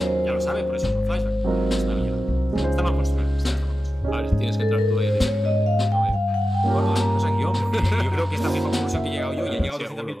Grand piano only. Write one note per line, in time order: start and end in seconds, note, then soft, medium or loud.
0.00 0.83 F#3 soft
0.00 0.83 C#4 soft
0.00 0.83 D#4 soft
0.00 0.83 F4 soft
0.00 0.84 A#4 medium
1.44 2.58 F#3 soft
1.44 2.58 C4 soft
1.44 2.57 D#4 soft
1.44 2.59 F4 soft
1.44 2.59 A#4 medium
2.53 6.05 G#3 medium
2.53 4.03 C#4 soft
2.58 4.04 D#4 soft
2.58 6.09 F4 soft
2.64 6.11 C5 medium
4.04 6.07 C#4 soft
4.04 6.08 D#4 soft
4.04 6.09 G#4 soft
6.64 7.81 A#3 soft
6.64 7.82 C#4 soft
6.64 7.82 F4 soft
6.68 7.83 G4 soft
6.68 7.84 A#4 soft
8.37 9.57 A#3 soft
8.37 9.58 C#4 soft
8.43 9.60 E4 soft
8.43 9.61 F#4 soft
8.49 9.62 C5 soft
8.73 9.14 F#5 soft
8.94 9.32 E5 soft
9.17 9.43 D#5 soft
9.38 9.68 C#5 soft